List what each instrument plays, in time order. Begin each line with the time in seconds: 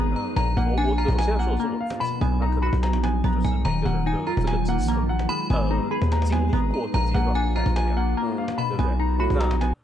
Already playing: 808-style bass G#1, ambient pad G#3 D#4 G#4 B4, synth pluck B3 D#4 G#4, grand piano A#5
0.16 synth bell A#5, cajon slap
0.36 808-style bass A#1, synth pluck A#2, ambient pad A#3 D4 F4, grand piano A#5, synth bell A#5, cajon bass
0.57 808-style bass A#1, synth pluck A#3, grand piano F#5, cajon bass
0.78 synth pluck D4, synth bell G#5, grand piano G#5, cajon slap
0.93 cajon slap
0.98 synth pluck F4, grand piano A#5, synth bell A#5, cajon slap
1.08 808-style bass A#1, cajon bass
1.18 grand piano G#5, synth bell A#5, cajon slap
1.39 synth pluck A#3, grand piano F#5, cajon slap
1.60 synth pluck A#3, grand piano A#5, cajon slap
1.80 grand piano F5, cajon slap
1.90 cajon slap
2.00 synth pluck B2, ambient pad F#3 B3 D#4, grand piano B5, synth bell B5, cajon slap
2.21 808-style bass B1, synth pluck B3, grand piano G#5, cajon bass
2.42 synth pluck D#4, grand piano A#5, cajon slap
2.52 cajon slap
2.62 synth pluck F#4, grand piano B5, cajon slap
2.73 808-style bass B1, cajon bass
2.83 grand piano A#5, cajon slap
2.93 808-style bass A#1, cajon slap
3.03 synth pluck B3, grand piano G#5, cajon slap
3.24 808-style bass A#1, synth pluck B3, grand piano A#5, cajon bass
3.44 808-style bass B1, synth bell G#5, cajon bass
3.65 808-style bass D#1, ambient pad D#3 F4, synth pluck D#3, synth bell A#5, grand piano A#5, cajon bass
3.85 808-style bass D#1, synth pluck A#3, grand piano F#5, cajon bass
4.06 synth pluck D#4, grand piano G#5, synth bell G#5, cajon slap
4.11 cajon slap
4.17 cajon slap
4.22 cajon slap
4.27 synth pluck F4, synth bell A#5, grand piano A#5, cajon slap
4.37 808-style bass D#1, cajon bass
4.47 grand piano G#5, synth bell A#5, cajon slap
4.68 synth pluck A#3, grand piano F#5, cajon slap
4.78 808-style bass A#1
4.88 synth pluck A#3, grand piano A#5, cajon slap
5.09 grand piano F#5, cajon slap
5.19 cajon slap
5.29 ambient pad G#3 G#4 B4, synth pluck G#3, grand piano B5, synth bell B5, cajon slap
5.50 808-style bass G#1, synth pluck B3, grand piano G#5, cajon bass
5.71 synth pluck D#4, grand piano A#5, cajon slap
5.91 synth pluck G#4, grand piano B5, cajon slap
6.02 808-style bass D#2, cajon bass
6.12 grand piano A#5, cajon slap
6.22 cajon slap
6.32 synth pluck B3, grand piano G#5, cajon slap
6.53 808-style bass G#1, synth pluck B3, grand piano A#5, cajon bass
6.73 synth bell A#5, cajon slap
6.94 808-style bass A#1, synth pluck A#2, ambient pad A#3 D4 F4, grand piano A#5, synth bell A#5, cajon bass
7.14 808-style bass A#1, synth pluck A#3, grand piano F#5, cajon bass
7.35 synth pluck D4, grand piano G#5, synth bell G#5, cajon slap
7.40 cajon slap
7.45 cajon slap
7.51 cajon slap
7.56 synth pluck F4, synth bell A#5, grand piano A#5
7.66 808-style bass A#1, cajon bass
7.76 grand piano G#5, synth bell A#5, cajon slap
7.97 synth pluck A#3, grand piano F#5, cajon slap
8.17 synth pluck A#3, grand piano A#5, cajon slap
8.38 grand piano F5, cajon slap
8.48 cajon slap
8.58 synth pluck B2, ambient pad B3 D#4 F#4, grand piano B5, synth bell B5, cajon slap
8.79 808-style bass B1, synth pluck B3, grand piano G#5, cajon bass
8.99 synth pluck D#4, grand piano A#5, cajon slap
9.10 cajon slap
9.20 synth pluck F#4, grand piano B5, cajon slap
9.30 808-style bass B1, cajon bass
9.40 grand piano A#5, cajon slap
9.51 808-style bass A#1, cajon slap
9.61 synth pluck B3, grand piano G#5, cajon slap